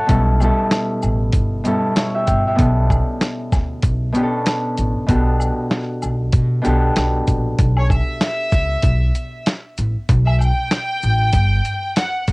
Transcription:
Already playing: harp F#3 A4 C#5 E5 F#5 A5
0.07 upright bass B1, harp B2 G3 C#4 E4 A4, kick, closed hi-hat, shaker
0.40 harp B2 G3 C#4 E4 A4, high woodblock, shaker
0.71 snare, closed hi-hat, shaker
1.02 upright bass A1, high woodblock, shaker
1.32 upright bass G1, kick, closed hi-hat, shaker
1.64 harp B2 G3 C#4 E4 A4, closed hi-hat, shaker
1.95 harp E4 C#5, snare, closed hi-hat, shaker
2.15 harp G4 E5
2.27 upright bass G1, harp G5, kick, closed hi-hat, shaker
2.47 harp G4 E5
2.55 harp B2 B3 C#4 D4 A4, kick, closed hi-hat, shaker
2.59 upright bass B1
2.90 kick, high woodblock, shaker
3.21 snare, closed hi-hat, shaker
3.52 upright bass D2, kick, snare, high woodblock, shaker
3.82 upright bass B1, kick, closed hi-hat, shaker
4.13 harp B2 B3 C#4 D4 G4, closed hi-hat, shaker
4.23 harp A4
4.46 snare, closed hi-hat, shaker
4.77 upright bass A1, closed hi-hat, shaker
5.07 upright bass B1, harp B2 B3 D4 F#4 G4 A4, kick, closed hi-hat, shaker
5.40 high woodblock, shaker
5.71 snare, closed hi-hat, shaker
6.02 upright bass B1, high woodblock, shaker
6.33 upright bass B2, kick, closed hi-hat, shaker
6.62 upright bass B1, harp B2 B3 D4 F#4 G4 A4, closed hi-hat, shaker
6.96 upright bass B1, snare, closed hi-hat, shaker
7.28 upright bass A#1, kick, closed hi-hat, shaker
7.59 upright bass B1, kick, closed hi-hat, shaker
7.77 violin section C#5, high woodblock
7.90 violin section E5, kick, high woodblock, shaker
8.21 snare, closed hi-hat, shaker
8.52 upright bass C#2, kick, snare, shaker
8.82 upright bass B1, kick, closed hi-hat, shaker
9.15 closed hi-hat, shaker
9.46 snare, closed hi-hat, shaker
9.78 upright bass A1, closed hi-hat, shaker
10.09 upright bass B1, kick, closed hi-hat, shaker
10.27 violin section E5, high woodblock
10.41 violin section G5, high woodblock, shaker
10.71 snare, closed hi-hat, shaker
11.02 upright bass A1, shaker
11.33 upright bass G1, kick, closed hi-hat, shaker
11.65 closed hi-hat, shaker
11.96 violin section F#5, snare, closed hi-hat, shaker
12.28 upright bass G1, kick, closed hi-hat, shaker

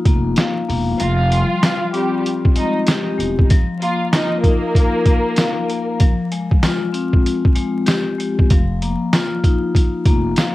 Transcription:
Already playing: vibraphone F3 A#3 D#4 F4
0.06 upright bass F1, vibraphone A#3, kick, closed hi-hat
0.36 vibraphone F5, snare, closed hi-hat
0.68 upright bass E1, vibraphone A#3, open hi-hat
1.00 upright bass F1, vibraphone F3, violin section F4 F5, closed hi-hat
1.32 vibraphone G3, closed hi-hat
1.63 vibraphone F4, snare, closed hi-hat, tambourine
1.93 violin section G3 G4, vibraphone C4, closed hi-hat
2.26 closed hi-hat
2.45 kick
2.56 vibraphone G#3, violin section D#4 D#5, closed hi-hat
2.86 vibraphone G4, snare, closed hi-hat, tambourine
3.18 upright bass E1, vibraphone G#3, closed hi-hat
3.39 kick
3.50 vibraphone F3, kick, closed hi-hat
3.81 vibraphone A#3, violin section F4 F5, closed hi-hat
4.13 violin section D#4 D#5, vibraphone F4, snare, closed hi-hat, tambourine
4.41 violin section A#3 A#4, vibraphone D#4, kick, closed hi-hat
4.75 kick, closed hi-hat
5.06 vibraphone A#3, kick, closed hi-hat
5.36 vibraphone F5, snare, closed hi-hat, tambourine
5.68 vibraphone A#3, closed hi-hat
6.00 vibraphone F3, kick, closed hi-hat
6.32 vibraphone G#3, closed hi-hat
6.51 kick
6.63 vibraphone F4, snare, closed hi-hat, tambourine
6.93 vibraphone C4, closed hi-hat
7.13 kick
7.26 closed hi-hat
7.45 kick
7.56 vibraphone G#3, closed hi-hat
7.86 vibraphone G4, snare, closed hi-hat, tambourine
8.18 vibraphone G#3, closed hi-hat
8.39 kick
8.50 upright bass F1, vibraphone F3, kick, closed hi-hat
8.82 vibraphone A#3, closed hi-hat
9.13 vibraphone F4, snare, closed hi-hat, tambourine
9.44 vibraphone D#4, kick, closed hi-hat
9.75 kick, closed hi-hat
10.06 upright bass F1, vibraphone A#3, kick, closed hi-hat
10.36 vibraphone F5, snare, closed hi-hat, tambourine

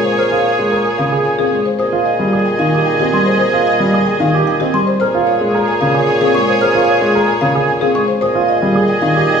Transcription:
Already playing: bassoon A#2, violin section G#4 C#5, oboe G#4
0.05 marimba C5
0.18 grand piano A#4, marimba C5, xylophone F6
0.32 grand piano F4
0.45 marimba C#5
0.59 grand piano G#3
0.72 grand piano A#4
0.85 marimba G#5
0.98 grand piano C#3, marimba F5
1.12 grand piano G#4
1.25 marimba G#5
1.39 grand piano C4, marimba G#4, xylophone F5
1.52 grand piano G#3
1.65 marimba C5
1.79 bassoon A#2, oboe G#4, grand piano G#4, violin section G#4 D#5, marimba C5, xylophone D#6
1.93 grand piano F4
2.05 marimba D#5
2.19 grand piano G3
2.33 grand piano G#4
2.46 marimba G5
2.59 grand piano D#3, marimba F5
2.73 grand piano G4
2.86 marimba G5
2.99 grand piano C4, marimba G4, xylophone D#5
3.13 grand piano G3, xylophone C6
3.26 marimba C5
3.39 grand piano G#4, marimba C5, xylophone D#6
3.54 grand piano F4
3.67 marimba D#5
3.80 grand piano G3
3.94 grand piano G#4
4.07 marimba G5
4.20 grand piano D#3, marimba F5
4.34 grand piano G4
4.47 marimba G5
4.60 grand piano C4, marimba G4, xylophone D#5
4.74 grand piano G3, xylophone C6
4.87 marimba C5
5.00 bassoon A#2, oboe G#4, violin section G#4 C#5, grand piano A#4, marimba C5, xylophone F6
5.15 grand piano F4
5.27 marimba C#5
5.41 grand piano G#3
5.55 grand piano A#4
5.68 marimba G#5
5.81 grand piano C#3, marimba F5
5.95 grand piano G#4
6.08 marimba G#5
6.21 grand piano C4, marimba G#4, xylophone F5
6.35 grand piano G#3, xylophone C#6
6.48 marimba C5
6.61 grand piano A#4, marimba C5, xylophone F6
6.75 grand piano F4
6.88 marimba C#5
7.01 grand piano G#3
7.15 grand piano A#4
7.28 marimba G#5
7.41 grand piano C#3, marimba F5
7.55 grand piano G#4
7.68 marimba G#5
7.81 grand piano C4, marimba G#4, xylophone F5
7.95 grand piano G#3, xylophone C#6
8.08 marimba C5
8.21 bassoon A#2, oboe G#4, grand piano G#4, violin section G#4 D#5, marimba C5, xylophone D#6
8.35 grand piano F4
8.48 marimba D#5
8.62 grand piano G3
8.76 grand piano G#4
8.88 marimba G5
9.02 grand piano D#3, marimba F5
9.16 grand piano G4
9.29 marimba G5

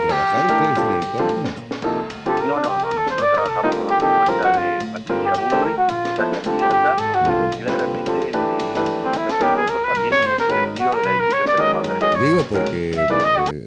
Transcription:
Already playing: upright bass E2, trumpet A#4
0.09 trumpet G4, kick, crash
0.19 upright bass F2
0.37 snare
0.48 upright bass A2, grand piano E3 A3 D4 G4 A#4, hi-hat pedal, ride
0.64 ride
0.75 upright bass A#2, grand piano D3 G3 C4 F4 A4, ride
1.01 upright bass G2, hi-hat pedal, ride
1.18 grand piano D3 G3 C4 F4 A4, ride
1.28 upright bass A2, ride
1.44 snare
1.56 upright bass A#2, hi-hat pedal
1.71 snare
1.82 upright bass C2, grand piano C3 F3 A#3 D#4 A4, kick, crash
2.10 upright bass D2, hi-hat pedal, ride
2.25 grand piano D3 G3 C4 F4 G4, trumpet A4, ride
2.36 upright bass A#1, trumpet A#4, ride
2.56 trumpet D4
2.64 upright bass C2, hi-hat pedal, ride
2.68 trumpet G4
2.79 trumpet A#4, ride
2.91 upright bass D#2, ride
2.97 trumpet A4
3.06 trumpet C5, snare
3.18 upright bass G2, hi-hat pedal, ride
3.22 trumpet D5
3.34 trumpet A#4, kick, ride
3.45 upright bass C2, trumpet A4, ride
3.61 grand piano D3 G3 C4 F4 A#4, trumpet D#4, muted upright bass stroke
3.72 upright bass D2, hi-hat pedal, ride
3.88 trumpet G4, ride
3.99 upright bass D#2, grand piano C3 F3 A#3 D#4 A4, trumpet G4, ride
4.26 upright bass F2, grand piano D3 G3 C4 F4 C5, trumpet A#4, hi-hat pedal, ride
4.42 trumpet F#4, ride
4.53 upright bass G2, ride
4.57 trumpet F4
4.80 upright bass A2, hi-hat pedal, ride
4.96 ride
5.06 upright bass G2, grand piano D3 G3 C4 F4, ride
5.10 grand piano A#4
5.26 trumpet G4
5.34 upright bass F2, trumpet G4, hi-hat pedal, ride
5.50 grand piano D#3 A3 D4 G4 C5, ride
5.61 upright bass D2, trumpet A#4
5.78 trumpet F#4
5.88 upright bass A#1, trumpet F4, hi-hat pedal, ride
6.05 snare, ride
6.16 upright bass F2, grand piano F3 B3 E4 A4 C5, ride
6.32 snare
6.43 upright bass D2, grand piano D3 G3 C4 F4 A4, hi-hat pedal, ride
6.59 trumpet G4, ride
6.69 upright bass G1, trumpet G4, ride
6.97 upright bass G#1, trumpet A4, hi-hat pedal, ride
7.13 trumpet F#4, ride
7.24 upright bass A1, grand piano D3 G3 C4 F4 A4, ride
7.29 trumpet F4
7.51 upright bass B1, hi-hat pedal, ride
7.67 grand piano D3 G3 C4 F4 B4, snare, ride
7.78 upright bass C2, ride
7.94 kick
8.05 upright bass E2, grand piano D3 G3 C4 F4 A4, hi-hat pedal, ride
8.22 ride
8.32 upright bass A2, grand piano E3 A3 D4 G4 B4, ride
8.48 muted upright bass stroke
8.58 upright bass G2, hi-hat pedal, ride
8.75 grand piano E3 A3 D4 G4 B4, snare, ride
8.85 upright bass F2, ride
9.04 trumpet C4
9.13 upright bass E2, hi-hat pedal, ride
9.17 trumpet E4
9.29 trumpet A4, muted upright bass stroke, snare, ride
9.39 upright bass D#2, grand piano G3 B3 C#4 D#4 A#4, trumpet G4, ride
9.57 trumpet G#4
9.66 upright bass C#2, trumpet A#4, hi-hat pedal, ride
9.84 trumpet B4
9.94 upright bass B1, trumpet A#4, ride
10.11 trumpet C#5, snare
10.21 upright bass G1, hi-hat pedal, ride
10.26 trumpet C5
10.38 trumpet A#4, snare, ride
10.48 upright bass G#1, grand piano D#3 G#3 C#4 F#4 A#4, trumpet B4, ride
10.67 trumpet D#4
10.75 upright bass A#1, hi-hat pedal, ride
10.79 trumpet F#4
10.92 trumpet A#4, ride
11.02 upright bass B1, trumpet B4, ride
11.19 trumpet A#4, kick
11.29 upright bass C#2, trumpet C#5, hi-hat pedal, ride
11.46 trumpet D5, snare
11.57 upright bass D#2, grand piano D#3 G#3 C#4 F#4 A#4, trumpet D#5, ride
11.74 trumpet F#4
11.83 upright bass F#2, trumpet A#4, hi-hat pedal, ride
12.01 grand piano D#3 G#3 C#4 F#4 G#4, trumpet D#5, ride
12.11 upright bass G#2, ride
12.15 trumpet C#5
12.38 upright bass A#2, snare, hi-hat pedal, ride
12.54 grand piano D#3 G#3 C#4 F#4 A#4, muted upright bass stroke, kick, ride
12.64 upright bass B2, ride
12.81 muted upright bass stroke
12.91 upright bass F#2, hi-hat pedal, ride
12.97 trumpet E5
13.08 grand piano E3 A#3 D#4 G#4 B4, trumpet D5, ride
13.19 upright bass D#2, snare, ride
13.24 trumpet D#5
13.35 trumpet F#4, kick
13.45 upright bass C#2, hi-hat pedal, ride

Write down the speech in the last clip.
trabajar ustedes en el corte? No, no, no. Nosotros trabajamos con la propuesta de Patricia Bullrich, ya candidata, pero claramente eh, somos respetuosos también en ese sentido de la decisión que ha tomado la gente. Digo porque eh,